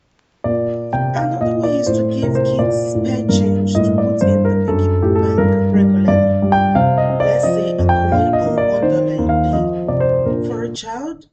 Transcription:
0.44 A#2 A#3 D5
0.93 C3 G5
1.16 F5
1.41 A#2 D#5
1.63 D5
1.86 A2 C4 C5
2.22 C3 A#4
2.35 C5
2.59 A#2 A#3 D5
2.95 A2
3.29 G2 A#3 A#4
3.75 A2 D#5
3.98 D5
4.21 G2 C5
4.45 A#4
4.68 F#2 D4 A4
5.02 A2 G4
5.15 A4
5.38 G2 D4 A#4
5.74 G3
6.08 G2 D4 D5
6.42 G3
6.52 G5
6.75 C3 C4 F5
6.98 D#5
7.09 C4
7.20 D5
7.43 F3 C4 D#5
7.78 F2
7.89 G5
8.12 A#2 D4 F5
8.33 D#5
8.46 A#3
8.58 D5
8.82 D#3 C4 C5
9.18 D#2
9.29 F5
9.53 F3 C4 D#5
9.88 C3 D5
10.00 C5
10.26 A#2 D4 F4 A#4

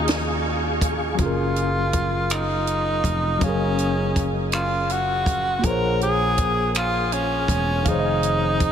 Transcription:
Already playing: D#2 D#3 C#4 D#4 F4 F#4 G#4 F5 G#5 C#6
0.08 snare, closed hi-hat
0.81 kick, closed hi-hat
1.14 F#3 C#4, closed hi-hat
1.19 F#1 F4, kick
1.23 G#4 A#4
1.56 closed hi-hat
1.93 kick, closed hi-hat
2.30 D#4, finger snap, closed hi-hat
2.67 closed hi-hat
3.04 F1, kick, closed hi-hat
3.38 F#1 F#3 C#4, kick, closed hi-hat
3.44 C#4 G#4 F5
3.49 A#4
3.78 closed hi-hat
4.16 kick, closed hi-hat
4.52 F4, finger snap, closed hi-hat
4.90 F#4, closed hi-hat
5.26 kick, closed hi-hat
5.59 A#3 F4
5.64 A#1 G#4 A#4 C5, kick, closed hi-hat
5.70 C#5
6.01 G#4, closed hi-hat
6.38 kick, closed hi-hat
6.75 F4, finger snap, closed hi-hat
7.12 C#4, closed hi-hat
7.48 E1, kick, closed hi-hat
7.82 D#3 F5, kick, closed hi-hat
7.87 F1 D#4 G#4
7.91 C5 C#5
8.00 D#5
8.23 closed hi-hat
8.60 kick, closed hi-hat

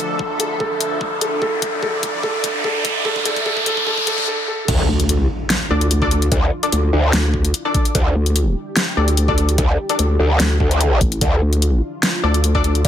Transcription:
Already playing: D3 F3 D4 A4 E5, riser
0.19 kick
0.40 A4, closed hi-hat
0.60 A4, kick
0.81 closed hi-hat
1.01 kick
1.21 A4, closed hi-hat
1.42 A4 D5, kick
1.62 kick, closed hi-hat
1.83 A4, kick
2.03 kick, closed hi-hat
2.23 A4, kick
2.44 kick, closed hi-hat
2.64 A4, kick
2.85 kick, closed hi-hat
3.05 A4, kick
3.16 kick
3.25 A4, kick, closed hi-hat
3.36 kick, closed hi-hat
3.46 A4, kick
3.57 kick
3.66 A4, kick, closed hi-hat
3.77 kick
3.87 A4, kick
3.98 kick
4.07 A4, kick, closed hi-hat
4.18 kick
4.28 A4
4.48 A4
4.68 D2 D4 E4 F4, kick, closed hi-hat, crash, impact
4.89 D2
5.00 closed hi-hat
5.09 closed hi-hat
5.50 snare, closed hi-hat
5.70 D2 D4 A4 D5
5.81 closed hi-hat
5.91 closed hi-hat
6.02 D4 A4 D5, kick
6.11 closed hi-hat
6.22 closed hi-hat
6.32 D2, kick, closed hi-hat
6.63 D4 A4 D5, closed hi-hat
6.72 D2, closed hi-hat
6.93 D2
7.13 D2, snare, closed hi-hat
7.34 kick
7.45 closed hi-hat
7.54 closed hi-hat
7.65 D4 A4 D5
7.74 kick, closed hi-hat
7.85 closed hi-hat
7.95 D2 G4, kick, closed hi-hat
8.15 D2
8.26 closed hi-hat
8.36 closed hi-hat
8.76 snare, closed hi-hat
8.97 D2 D4 A4 D5
9.08 closed hi-hat
9.17 closed hi-hat
9.28 D4 A4 D5, kick
9.38 closed hi-hat
9.49 closed hi-hat
9.58 D2, kick, closed hi-hat
9.89 D4 A4 D5, closed hi-hat
9.99 D2, closed hi-hat
10.19 D2
10.40 D2, snare, closed hi-hat
10.60 D2, kick
10.71 closed hi-hat
10.81 closed hi-hat
11.01 A1, kick, closed hi-hat
11.12 closed hi-hat
11.21 D2 F4, kick, closed hi-hat
11.42 D2
11.53 closed hi-hat
11.62 closed hi-hat
12.03 snare, closed hi-hat
12.23 D2 D4 A4 D5
12.34 closed hi-hat
12.44 closed hi-hat
12.55 D4 A4 D5, kick
12.64 closed hi-hat
12.75 closed hi-hat
12.85 D2, kick, closed hi-hat

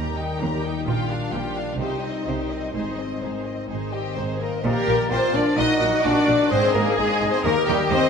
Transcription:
Already playing: D#2 D#3 G3 D#4 G4 A#4 A#5
0.09 A#4
0.16 D#4 G4 G5
0.24 G4
0.38 D#2 F4 G4 A#4 A#5
0.56 G4
0.62 D#4 G5
0.66 G4
0.71 D#4
0.86 A#1 A#2 D4 F4 G4 G5
1.02 F4
1.09 D4 F4 F5
1.18 D5
1.31 A#1 A#2 F4 G4 C5 G5
1.49 D5
1.56 D4 F4 F5
1.65 G3
1.78 C2 C3 D#4 G4 C5
1.96 D#4
2.00 C4 D#4 D#5
2.11 C5
2.26 C2 C3 D#4 G4 A#4 C5
2.43 C5
2.49 C4 D#4 D#5
2.59 G3
2.73 G#1 G#2 G#3 C4 D#4 G#4 C5
2.91 D#4
2.96 C4 C5 D#5
3.06 C5
3.20 G#1 G#2 D#4 G#4 A#4 C5
3.38 C5
3.45 C4 C5 D#5
3.55 G#3
3.69 G#1 G#2 D#3 D#4 G#4 C5
3.86 D#4
3.91 G3 C4 G4 C5 D#5
4.02 C5
4.14 G#1 G#2 C4 D#4 G#4 A#4 C5
4.33 C5
4.39 A#3 C4 A#4 C5 D#5
4.49 G#3
4.63 A#1 A#2 A#3 G4 A#4 D5
4.87 A#1 A#2 F3
5.10 A#1 A#2 C4 F4 A#4 C5
5.33 A#1 A#2 D4 D5
5.57 A#1 A#2 D#4 F#4 A#4 D#5 F#5
5.79 A#1 A#2 F#3 D#4 D#5
6.02 A#1 A#2 D4 A#4 D5
6.27 A#1 A#2 D#4
6.48 G#1 G#2 C4 G#4 C5 D#5
6.73 G#1 G#2 G#3 A#3 A#4
6.96 G#1 G#2 G#3 G#4 D#5
7.21 G#1 G#2 D#4
7.30 C5
7.35 C4
7.42 D#2 D#3 A#3 G4 A#4 D#5
7.46 A#4
7.67 D#2 D#3 D#4 G4
7.71 G3
7.90 D#2 D#3 C4 G4 C5 D#5

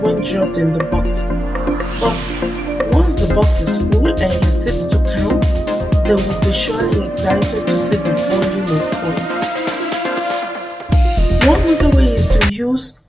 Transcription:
Already playing: F1 C3 F3 A#3 D4 F4 D5
0.05 F3 A#3 C4 D4 F4 C5
0.17 D4
0.30 F4
0.42 F3 A#3 C4 D4 F4 C5
0.80 C5, cross-stick
0.92 F1 F3 A#3 C4 D4 F4 C5, noise sweep
1.05 F4
1.17 F4
1.30 F3 A#3 C4 D4 F4 C5
1.55 C5, cross-stick
1.67 F3 A#3 C4 D4 F4 C5
1.80 F4, cross-stick
1.92 F4
2.05 F3 A#3 C4 D4 F4 C5
2.30 D4
2.42 F3 A#3 C4 D4 F4 C5
2.55 D4
2.67 D4 D5
2.80 C5, cross-stick
2.92 C3 F3 G#3 C4 D#4 F4 C5 D#5, kick, closed hi-hat, riser, cabasa
3.05 F4, closed hi-hat
3.17 F1 F4, closed hi-hat, open hi-hat, cabasa
3.30 F1 G#3 C4 D#4 F4 C5, cabasa
3.42 kick, snare, closed hi-hat, cabasa
3.55 F1 C5, snare, closed hi-hat
3.66 G#3 C4 D#4 F4 C5, closed hi-hat, open hi-hat, cabasa
3.80 F1 F4, closed hi-hat, cabasa
3.92 F4 D#5, kick, closed hi-hat, cabasa
4.05 G#3 C4 D#4 F4 C5, closed hi-hat
4.17 F1, closed hi-hat, open hi-hat, cabasa
4.30 F1 C5, snare, closed hi-hat, cabasa
4.42 G#3 C4 D#4 F4 C5, kick, snare, closed hi-hat, cabasa
4.55 F4, closed hi-hat
4.67 F1 F4 D5, closed hi-hat, open hi-hat, cabasa
4.80 F2, closed hi-hat, cabasa
4.92 G#3 C4 D#4 F4 G4 C5 D#5, kick, closed hi-hat, cabasa
5.05 C5, closed hi-hat
5.17 F1 D#4, closed hi-hat, open hi-hat, cabasa
5.30 C2 G#3 C4 D#4 F4 C5, closed hi-hat, cabasa
5.42 F4, kick, snare, closed hi-hat, cabasa
5.55 F1, snare, closed hi-hat
5.67 G#3 C4 D#4 F4 C5, closed hi-hat, open hi-hat, cabasa
5.80 F1 C5, closed hi-hat, cabasa
5.92 D#4 D#5, kick, closed hi-hat, cabasa
6.05 G#3 C4 D#4 F4 C5, closed hi-hat
6.17 G#1 F4, snare, closed hi-hat, open hi-hat, cabasa
6.30 G#1, snare, closed hi-hat, cabasa
6.42 G#3 C4 D#4 F4 C5, kick, snare, closed hi-hat, cabasa
6.55 C5, snare, closed hi-hat
6.67 F1 D#4 C5, closed hi-hat, open hi-hat, cabasa
6.80 F1 F4, open hi-hat, cabasa
6.92 C3 F3 A#3 C4 D4 F4 C5 D5, kick, closed hi-hat, cabasa
7.05 closed hi-hat
7.17 F1, closed hi-hat, open hi-hat, cabasa
7.30 F1 F3 A#3 C4 D4 F4 C5, closed hi-hat, cabasa
7.42 D4, kick, snare, closed hi-hat, cabasa
7.55 F1 F4, snare, closed hi-hat
7.67 F3 A#3 C4 D4 F4 C5, closed hi-hat, open hi-hat, cabasa
7.80 F1, closed hi-hat, cabasa
7.92 D5, kick, closed hi-hat, cabasa
8.05 F3 A#3 C4 D4 F4 C5, closed hi-hat
8.17 F1 D4, closed hi-hat, open hi-hat, cabasa
8.30 F1 F4, snare, closed hi-hat, cabasa
8.42 F3 A#3 C4 D4 F4 C5, kick, snare, closed hi-hat, cabasa
8.55 closed hi-hat
8.67 F1 D#5, closed hi-hat, open hi-hat, cabasa
8.80 F2 C5, cabasa
8.92 F3 A#3 C4 D4 F4 C5 F5, kick, closed hi-hat, cabasa
9.05 F4, closed hi-hat
9.17 F1 F4, kick, closed hi-hat, open hi-hat, cabasa
9.30 C2 F3 A#3 C4 D4 F4 C5, closed hi-hat, cabasa
9.42 kick, snare, closed hi-hat, cabasa
9.55 F1 C5, snare, closed hi-hat
9.67 F3 A#3 C4 D4 F4 C5, kick, snare, closed hi-hat, open hi-hat, cabasa
9.80 F1 F4, snare, closed hi-hat, cabasa
9.92 F4 F5, kick, snare, closed hi-hat, cabasa
10.05 F3 A#3 C4 D4 F4 C5, kick, closed hi-hat, cabasa
10.17 G#1 D5, kick, closed hi-hat, open hi-hat, cabasa
10.30 G#1 D5, kick, snare, closed hi-hat, cabasa
10.42 high tom
10.55 high tom
10.80 mid tom
10.91 C3 F3 G#3 D#4 F4 F5, kick, closed hi-hat, crash, cabasa
11.05 F4
11.17 F1 F4 D#5, closed hi-hat, open hi-hat, cabasa
11.30 F1, closed hi-hat, cabasa
11.42 kick, snare, clap, closed hi-hat, cabasa
11.55 F1 C5, cross-stick, snare, closed hi-hat
11.67 D#4, closed hi-hat, open hi-hat, cabasa
11.80 F1 F4, cross-stick, closed hi-hat, cabasa
11.92 F4 D5, kick, closed hi-hat, cabasa
12.05 closed hi-hat
12.17 F1, closed hi-hat, open hi-hat, cabasa
12.30 F1 C5, snare, cabasa
12.42 D#4 C5, kick, snare, clap, closed hi-hat, cabasa

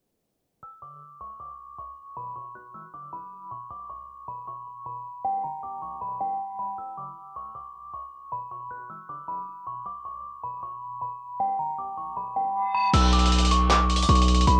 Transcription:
0.63 E6
0.82 D6
1.21 C#6
1.40 D6
1.78 C#6
2.17 B5
2.36 C#6
2.55 F#6
2.74 E6
2.94 D6
3.13 B5
3.51 C#6
3.71 D6
3.90 C#6
4.28 B5
4.48 C#6
4.86 B5
5.24 G5
5.44 A#5
5.63 D6
5.82 C#6
6.01 B5
6.21 G5
6.59 B5
6.78 E6
6.97 D6
7.36 C#6
7.55 D6
7.93 C#6
8.32 B5
8.51 C#6
8.71 F#6
8.90 E6
9.09 D6
9.28 B5
9.67 C#6
9.86 D6
10.05 C#6
10.44 B5
10.63 C#6
11.01 B5
11.40 G5
11.59 A#5
11.78 D6
11.97 C#6
12.17 B5
12.36 G5
12.74 B5
12.94 B1 E6, closed hi-hat, crash
13.13 D6, closed hi-hat, open hi-hat
13.19 closed hi-hat
13.26 closed hi-hat
13.32 closed hi-hat
13.38 closed hi-hat
13.45 closed hi-hat
13.51 C#6, closed hi-hat
13.70 D6, clap, closed hi-hat
13.90 closed hi-hat
13.96 closed hi-hat
14.02 closed hi-hat
14.09 B1 C#6, closed hi-hat
14.15 closed hi-hat
14.22 closed hi-hat
14.28 closed hi-hat
14.35 closed hi-hat
14.41 closed hi-hat
14.47 B1 B5, closed hi-hat

